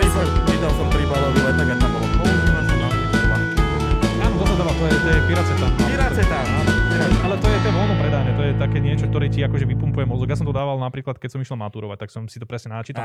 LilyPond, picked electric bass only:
\new Staff \with { instrumentName = "Picked electric bass" } { \clef bass \time 4/4 \key a \major \tempo 4 = 136 e,4 b,,8. e,8. d,8. e,8 r16 | a,,4 e,8. a,,8. gis,,8. a,,8 r16 | d,4 a,,8. d,8. cis,8. d,16 fis,8~ | fis,4 cis,8. fis,16 a,,8 fis,,8. a,,8 r16 |
a,,16 r8 a,,2.~ a,,16~ | a,,1 | }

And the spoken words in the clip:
príba, čítal som príbalový letak a tam bolo používa sa na liečbu ľahkej demencie. Áno, to sa dáva, to je, to je piracetam. alebo to tak- Piracetam. Áno. Piracetam. Ale to je, to je voľno predajné, to je také niečo, Mhm. ktoré ti akože vypumpuje mozog. Ja som to dával napríklad, keď som išiel maturovať, tak som si to presne načítal